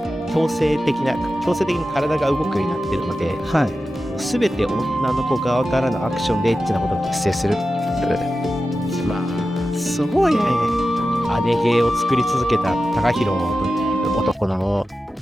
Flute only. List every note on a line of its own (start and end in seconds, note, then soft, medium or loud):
0.00 0.11 F5 medium
0.10 0.21 D#5 medium
0.20 0.30 F5 medium
0.28 0.77 A5 medium
0.75 1.69 A#5 medium
1.68 3.67 C6 medium
4.59 4.67 D6 soft
4.66 5.64 C6 medium
5.63 6.10 A5 medium
6.11 6.49 A5 medium
6.52 6.59 A5 medium
6.57 7.46 G5 medium
7.46 7.52 G5 medium
7.50 8.56 F5 medium
10.24 10.34 D#6 medium
10.32 11.26 D6 loud
11.24 11.73 A#5 loud
11.72 12.68 D6 loud
12.67 13.16 A#5 loud
13.14 14.31 C6 loud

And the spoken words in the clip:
強制的な強制的に体が動くようになってるのではい。全て女の子側からのアクションでエッチなことが発生するまあすごいね。姉芸を作り続けた高弘という男の